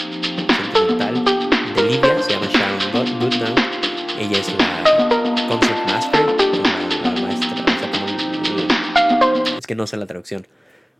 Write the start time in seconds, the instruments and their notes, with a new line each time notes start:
Already playing: ambient pad F3 A#3 C4 D#4 G4
0.12 shekere
0.23 shekere
0.38 low conga, shekere
0.49 snare, shekere
0.63 high bongo, shekere
0.75 synth pluck A4, shekere
0.88 high conga, shekere
1.01 ambient pad C3 D4 F4, shekere
1.15 high conga, shekere
1.26 synth pluck G4, shekere
1.41 shekere
1.52 snare, shekere
1.66 shekere
1.77 synth pluck A#4, high bongo, shekere
1.92 shekere
2.03 synth pluck C5, snare, shekere
2.17 high bongo, shekere
2.29 shekere
2.42 low conga, shekere
2.54 snare, shekere
2.69 shekere
2.80 shekere
2.94 high conga, shekere
3.06 ambient pad D#3 D4, shekere
3.20 high conga, shekere
3.32 shekere
3.46 shekere
3.57 snare, shekere
3.72 shekere
3.83 high bongo, shekere
3.97 shekere
4.08 shekere
4.23 shekere
4.34 shekere
4.48 low conga, shekere
4.59 snare, shekere
4.74 high bongo, shekere
4.85 synth pluck D#5, shekere
4.99 high conga, shekere
5.11 ambient pad G3 C4 A5, synth pluck A#4, shekere
5.25 high conga, shekere
5.37 shekere
5.51 shekere
5.62 snare, shekere
5.76 shekere
5.87 high bongo, shekere
6.02 shekere
6.13 synth pluck A4, snare, shekere
6.28 high bongo, shekere
6.39 synth pluck G4, shekere
6.53 low conga, shekere
6.65 snare, shekere
6.80 shekere
6.90 ambient pad F3 D#4 G4, shekere
7.04 high conga, shekere
7.16 shekere
7.30 high conga, shekere
7.42 shekere
7.56 shekere
7.67 snare, shekere
7.82 shekere
7.93 high bongo, shekere
8.07 shekere
8.19 shekere
8.33 shekere
8.45 shekere
8.58 low conga, shekere
8.69 snare, shekere
8.84 high bongo, shekere
8.96 synth pluck F5, shekere
9.09 high conga, shekere
9.21 ambient pad C3 D4 F4, synth pluck C5, shekere
9.35 high conga, shekere
9.46 shekere